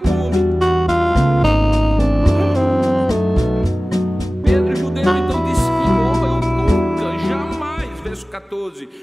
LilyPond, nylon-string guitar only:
\new Staff \with { instrumentName = "Nylon-string guitar" } { \time 4/4 \key e \minor \tempo 4 = 109 << { <g d' fis'>8 <g d' fis'>4. <a b eis'>4. <e a c'>8~ | <e a c'>4. <fis a dis'>4. <fis a dis'>8 r8 | <g d' fis'>8 r8 <g d' fis'>4 r8 <g d' fis'>4. | <g d' fis'>8 r8 <g d' fis'>4. <g d' fis'>4. | } \\ { e2 cis2 | fis,2 b,2 | e2 b,2 | e2 b,2 | } >> }